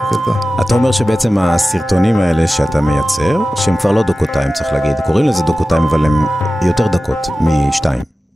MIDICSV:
0, 0, Header, 1, 4, 480
1, 0, Start_track
1, 0, Tempo, 357995
1, 956, Time_signature, 4, 2, 24, 8
1, 5750, Tempo, 352941
1, 10826, End_track
2, 0, Start_track
2, 0, Title_t, "Bansuri"
2, 0, Program_c, 0, 73
2, 0, Note_on_c, 0, 84, 110
2, 468, Note_on_c, 0, 83, 102
2, 488, Note_off_c, 0, 84, 0
2, 937, Note_off_c, 0, 83, 0
2, 945, Note_on_c, 0, 81, 89
2, 1623, Note_off_c, 0, 81, 0
2, 1913, Note_on_c, 0, 79, 79
2, 2159, Note_on_c, 0, 81, 80
2, 2179, Note_off_c, 0, 79, 0
2, 2381, Note_on_c, 0, 79, 85
2, 2401, Note_off_c, 0, 81, 0
2, 2871, Note_off_c, 0, 79, 0
2, 3124, Note_on_c, 0, 79, 74
2, 3356, Note_on_c, 0, 81, 79
2, 3376, Note_off_c, 0, 79, 0
2, 3837, Note_on_c, 0, 84, 92
2, 3857, Note_off_c, 0, 81, 0
2, 4323, Note_on_c, 0, 83, 89
2, 4343, Note_off_c, 0, 84, 0
2, 4400, Note_on_c, 0, 84, 75
2, 4420, Note_off_c, 0, 83, 0
2, 4486, Note_on_c, 0, 83, 94
2, 4506, Note_off_c, 0, 84, 0
2, 4718, Note_off_c, 0, 83, 0
2, 4718, Note_on_c, 0, 83, 55
2, 4805, Note_on_c, 0, 81, 77
2, 4825, Note_off_c, 0, 83, 0
2, 5516, Note_off_c, 0, 81, 0
2, 5993, Note_on_c, 0, 77, 79
2, 6114, Note_on_c, 0, 76, 84
2, 6134, Note_off_c, 0, 77, 0
2, 6837, Note_off_c, 0, 76, 0
2, 6969, Note_on_c, 0, 79, 85
2, 7203, Note_on_c, 0, 81, 86
2, 7224, Note_off_c, 0, 79, 0
2, 7667, Note_off_c, 0, 81, 0
2, 7675, Note_on_c, 0, 86, 94
2, 7743, Note_on_c, 0, 84, 102
2, 7757, Note_off_c, 0, 86, 0
2, 8163, Note_on_c, 0, 83, 95
2, 8184, Note_off_c, 0, 84, 0
2, 8620, Note_on_c, 0, 81, 91
2, 8641, Note_off_c, 0, 83, 0
2, 9348, Note_off_c, 0, 81, 0
2, 9611, Note_on_c, 0, 79, 86
2, 9837, Note_on_c, 0, 83, 80
2, 9858, Note_off_c, 0, 79, 0
2, 9901, Note_on_c, 0, 81, 87
2, 9915, Note_off_c, 0, 83, 0
2, 10091, Note_on_c, 0, 79, 85
2, 10112, Note_off_c, 0, 81, 0
2, 10560, Note_off_c, 0, 79, 0
2, 10826, End_track
3, 0, Start_track
3, 0, Title_t, "Tanpura"
3, 0, Program_c, 1, 104
3, 0, Note_on_c, 1, 36, 64
3, 0, Note_on_c, 1, 43, 61
3, 0, Note_on_c, 1, 48, 62
3, 356, Note_off_c, 1, 43, 0
3, 362, Note_on_c, 1, 43, 61
3, 953, Note_off_c, 1, 43, 0
3, 953, Note_on_c, 1, 43, 61
3, 1691, Note_off_c, 1, 48, 0
3, 1691, Note_on_c, 1, 48, 59
3, 2453, Note_off_c, 1, 48, 0
3, 2453, Note_on_c, 1, 48, 54
3, 3176, Note_off_c, 1, 36, 0
3, 3181, Note_on_c, 1, 36, 54
3, 3923, Note_off_c, 1, 43, 0
3, 3923, Note_on_c, 1, 43, 49
3, 4640, Note_off_c, 1, 48, 0
3, 4640, Note_on_c, 1, 48, 61
3, 5396, Note_off_c, 1, 48, 0
3, 5396, Note_on_c, 1, 48, 60
3, 6129, Note_off_c, 1, 36, 0
3, 6134, Note_on_c, 1, 36, 57
3, 6862, Note_off_c, 1, 43, 0
3, 6867, Note_on_c, 1, 43, 62
3, 7608, Note_off_c, 1, 48, 0
3, 7608, Note_on_c, 1, 48, 55
3, 8347, Note_off_c, 1, 48, 0
3, 8347, Note_on_c, 1, 48, 57
3, 9069, Note_off_c, 1, 36, 0
3, 9074, Note_on_c, 1, 36, 56
3, 9812, Note_off_c, 1, 43, 0
3, 9817, Note_on_c, 1, 43, 52
3, 10547, Note_off_c, 1, 48, 0
3, 10547, Note_on_c, 1, 48, 60
3, 10826, Note_off_c, 1, 36, 0
3, 10826, Note_off_c, 1, 43, 0
3, 10826, Note_off_c, 1, 48, 0
3, 10826, End_track
4, 0, Start_track
4, 0, Title_t, "Tabla"
4, 235, Note_on_c, 9, 62, 59
4, 369, Note_off_c, 9, 62, 0
4, 467, Note_on_c, 9, 60, 80
4, 467, Note_on_c, 9, 64, 72
4, 601, Note_off_c, 9, 60, 0
4, 601, Note_off_c, 9, 64, 0
4, 720, Note_on_c, 9, 64, 59
4, 854, Note_off_c, 9, 64, 0
4, 949, Note_on_c, 9, 60, 101
4, 949, Note_on_c, 9, 64, 87
4, 1083, Note_off_c, 9, 60, 0
4, 1083, Note_off_c, 9, 64, 0
4, 1197, Note_on_c, 9, 64, 66
4, 1331, Note_off_c, 9, 64, 0
4, 1439, Note_on_c, 9, 60, 71
4, 1573, Note_off_c, 9, 60, 0
4, 1673, Note_on_c, 9, 37, 57
4, 1807, Note_off_c, 9, 37, 0
4, 1923, Note_on_c, 9, 60, 67
4, 2057, Note_off_c, 9, 60, 0
4, 2164, Note_on_c, 9, 62, 55
4, 2298, Note_off_c, 9, 62, 0
4, 2412, Note_on_c, 9, 60, 70
4, 2546, Note_off_c, 9, 60, 0
4, 2645, Note_on_c, 9, 60, 57
4, 2779, Note_off_c, 9, 60, 0
4, 2881, Note_on_c, 9, 60, 77
4, 3015, Note_off_c, 9, 60, 0
4, 3128, Note_on_c, 9, 37, 55
4, 3262, Note_off_c, 9, 37, 0
4, 3369, Note_on_c, 9, 60, 74
4, 3503, Note_off_c, 9, 60, 0
4, 3606, Note_on_c, 9, 37, 53
4, 3740, Note_off_c, 9, 37, 0
4, 3844, Note_on_c, 9, 60, 70
4, 3844, Note_on_c, 9, 64, 64
4, 3978, Note_off_c, 9, 60, 0
4, 3978, Note_off_c, 9, 64, 0
4, 4086, Note_on_c, 9, 64, 48
4, 4220, Note_off_c, 9, 64, 0
4, 4313, Note_on_c, 9, 63, 75
4, 4313, Note_on_c, 9, 64, 64
4, 4447, Note_off_c, 9, 63, 0
4, 4447, Note_off_c, 9, 64, 0
4, 4561, Note_on_c, 9, 60, 57
4, 4695, Note_off_c, 9, 60, 0
4, 4800, Note_on_c, 9, 60, 104
4, 4800, Note_on_c, 9, 64, 89
4, 4934, Note_off_c, 9, 60, 0
4, 4934, Note_off_c, 9, 64, 0
4, 5029, Note_on_c, 9, 64, 66
4, 5163, Note_off_c, 9, 64, 0
4, 5281, Note_on_c, 9, 60, 72
4, 5415, Note_off_c, 9, 60, 0
4, 5519, Note_on_c, 9, 37, 56
4, 5653, Note_off_c, 9, 37, 0
4, 5749, Note_on_c, 9, 60, 73
4, 5885, Note_off_c, 9, 60, 0
4, 5992, Note_on_c, 9, 62, 57
4, 6128, Note_off_c, 9, 62, 0
4, 6226, Note_on_c, 9, 60, 73
4, 6362, Note_off_c, 9, 60, 0
4, 6471, Note_on_c, 9, 60, 61
4, 6607, Note_off_c, 9, 60, 0
4, 6706, Note_on_c, 9, 60, 79
4, 6842, Note_off_c, 9, 60, 0
4, 6952, Note_on_c, 9, 37, 58
4, 7088, Note_off_c, 9, 37, 0
4, 7189, Note_on_c, 9, 60, 69
4, 7325, Note_off_c, 9, 60, 0
4, 7436, Note_on_c, 9, 37, 57
4, 7572, Note_off_c, 9, 37, 0
4, 7674, Note_on_c, 9, 60, 67
4, 7810, Note_off_c, 9, 60, 0
4, 7918, Note_on_c, 9, 62, 52
4, 8054, Note_off_c, 9, 62, 0
4, 8151, Note_on_c, 9, 63, 68
4, 8151, Note_on_c, 9, 64, 63
4, 8287, Note_off_c, 9, 63, 0
4, 8287, Note_off_c, 9, 64, 0
4, 8386, Note_on_c, 9, 60, 57
4, 8522, Note_off_c, 9, 60, 0
4, 8633, Note_on_c, 9, 60, 103
4, 8633, Note_on_c, 9, 64, 96
4, 8769, Note_off_c, 9, 60, 0
4, 8769, Note_off_c, 9, 64, 0
4, 8879, Note_on_c, 9, 64, 66
4, 9015, Note_off_c, 9, 64, 0
4, 9120, Note_on_c, 9, 60, 70
4, 9256, Note_off_c, 9, 60, 0
4, 9352, Note_on_c, 9, 37, 58
4, 9488, Note_off_c, 9, 37, 0
4, 9591, Note_on_c, 9, 60, 74
4, 9727, Note_off_c, 9, 60, 0
4, 9823, Note_on_c, 9, 37, 59
4, 9942, Note_on_c, 9, 62, 55
4, 9959, Note_off_c, 9, 37, 0
4, 10068, Note_on_c, 9, 60, 72
4, 10078, Note_off_c, 9, 62, 0
4, 10204, Note_off_c, 9, 60, 0
4, 10313, Note_on_c, 9, 60, 63
4, 10449, Note_off_c, 9, 60, 0
4, 10558, Note_on_c, 9, 62, 80
4, 10677, Note_off_c, 9, 62, 0
4, 10677, Note_on_c, 9, 62, 61
4, 10813, Note_off_c, 9, 62, 0
4, 10826, End_track
0, 0, End_of_file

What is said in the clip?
הקטע? אתה אומר שבעצם הסרטונים האלה שאתה מייצר, שהם כבר לא דוקותיים צריך להגיד, קוראים לזה דוקותיים אבל הם יותר דקות משתיים.